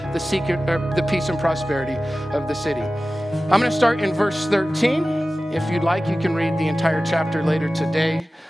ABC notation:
X:1
M:4/4
L:1/16
Q:1/4=88
K:E
V:1 name="Harp"
[Beg] d B G,, d g d B g d B G,, d g d B | f d B D, d f d B f d B D, d f d B | g c B E, c g c B g c B E, c g c B |]
V:2 name="Harp"
[C,,B,]4 G,4 B,8 | G,,4 G,4 [B,D]8 | A,,4 G,4 [B,C]8 |]